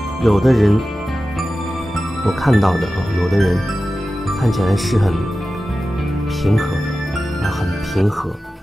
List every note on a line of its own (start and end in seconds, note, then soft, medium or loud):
0.00 0.18 D2 loud
0.00 1.36 D3 medium
0.00 0.20 F3 medium
0.00 1.08 C4 medium
0.00 0.78 D4 medium
0.00 0.49 A4 medium
0.00 1.05 C6 medium
0.21 1.03 D2 loud
0.21 1.42 F3 medium
0.50 1.42 A4 medium
0.79 1.42 D4 medium
1.08 1.35 D2 loud
1.08 1.95 C4 medium
1.36 1.91 E2 loud
1.36 3.67 E3 medium
1.36 1.97 D6 medium
1.66 2.23 E4 medium
1.95 2.49 E2 loud
1.95 3.38 C4 medium
1.95 2.55 E6 loud
2.24 3.09 E4 medium
2.52 3.35 E2 loud
2.52 4.00 G3 medium
2.52 3.42 A6 loud
2.81 5.12 A#4 medium
3.10 3.73 E4 medium
3.39 3.68 F1 medium
3.39 3.73 C4 medium
3.39 3.69 G6 medium
3.68 4.22 G1 loud
3.68 5.98 G2 medium
3.68 4.27 E6 medium
3.97 4.54 F4 medium
4.26 4.80 G1 loud
4.26 5.69 A#3 medium
4.26 5.66 D6 medium
4.55 5.40 F4 medium
4.83 5.66 G1 medium
4.83 7.13 F3 medium
5.12 7.42 A4 medium
5.41 6.26 F4 medium
5.69 5.97 C2 medium
5.69 6.04 A#3 medium
5.98 6.53 D2 loud
5.98 8.02 D3 medium
6.27 6.84 D4 medium
6.56 7.11 D2 loud
6.56 8.00 C4 medium
6.56 7.16 A6 loud
6.85 7.70 D4 medium
7.13 7.96 D2 loud
7.13 8.02 F3 medium
7.13 7.44 F6 loud
7.42 8.02 A4 medium
7.42 8.02 G6 medium
7.72 8.02 D4 medium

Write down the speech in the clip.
有的人，我看到的啊，有的人看起来是很平和的啊，很平和，